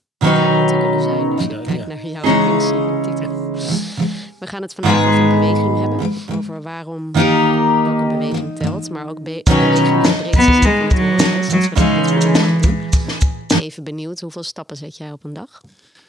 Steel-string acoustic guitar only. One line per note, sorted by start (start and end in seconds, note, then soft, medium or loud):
0.21 1.36 B2 medium
0.21 1.39 D#3 medium
0.21 1.38 F#3 medium
0.21 1.41 C#4 medium
0.21 2.24 D#4 medium
0.21 1.39 B4 medium
1.38 1.61 B2 medium
1.38 1.62 D#3 soft
1.38 1.62 F#3 soft
1.66 1.90 B2 soft
1.66 1.91 D#3 soft
1.66 1.91 F#3 soft
2.24 3.67 C#3 soft
2.24 3.69 E3 soft
2.24 3.71 G#3 soft
2.24 3.70 C#4 medium
2.24 3.71 D#4 soft
2.24 4.72 G#4 medium
3.68 3.92 C#3 soft
3.68 3.93 E3 medium
3.68 3.93 G#3 soft
3.97 4.21 C#3 soft
3.97 4.22 E3 soft
3.97 4.22 G#3 medium
4.83 5.97 G#2 medium
4.83 6.00 D#3 medium
4.83 6.00 G#3 medium
4.83 6.01 B3 medium
4.83 6.01 G#4 medium
4.83 6.01 B4 medium
5.99 6.23 G#2 medium
5.99 6.23 D#3 soft
5.99 6.24 G#3 medium
6.28 6.52 G#2 soft
6.28 6.52 D#3 soft
6.28 6.53 G#3 soft
7.14 8.31 D#3 medium
7.14 8.31 A#3 medium
7.14 9.35 D#4 medium
7.14 8.32 G4 medium
7.18 8.33 A#4 medium
8.31 8.54 D#3 soft
8.31 8.56 A#3 medium
8.60 8.83 D#3 soft
8.60 8.85 A#3 medium
9.46 10.02 B2 medium
9.46 10.05 D#3 medium
9.46 10.05 F#3 medium
9.46 10.07 C#4 medium
9.46 11.07 D#4 medium
9.46 10.05 B4 medium
10.04 10.27 B2 medium
10.04 10.28 D#3 medium
10.04 10.28 F#3 medium
10.33 10.56 B2 soft
10.33 10.57 D#3 soft
10.33 10.57 F#3 soft
11.18 11.42 B2 soft
11.18 11.43 D#3 medium
11.18 11.43 F#3 soft
11.48 11.71 C#3 soft
11.48 11.72 E3 soft
11.48 11.73 G#3 soft
11.75 12.33 C#3 medium
11.75 12.34 E3 medium
11.75 12.37 G#3 medium
11.75 12.35 C#4 medium
11.75 12.37 D#4 medium
11.75 13.38 G#4 medium
12.34 12.58 C#3 soft
12.34 12.58 E3 medium
12.34 12.59 G#3 medium
12.63 12.87 C#3 soft
12.63 12.88 E3 soft
12.63 12.88 G#3 medium
13.51 13.62 C#3 medium
13.51 13.62 E3 medium
13.51 13.62 G#3 medium